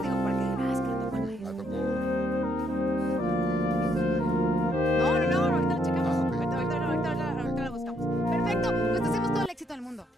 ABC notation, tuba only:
X:1
M:3/4
L:1/8
Q:1/4=115
K:Cmix
V:1 name="Tuba" clef=bass
C,,4 C,, z | [K:Bb] E,,6 | D,,6 | E,,2 F,,2 F,,2 |
B,,,4- B,,, z | B,,,6 |]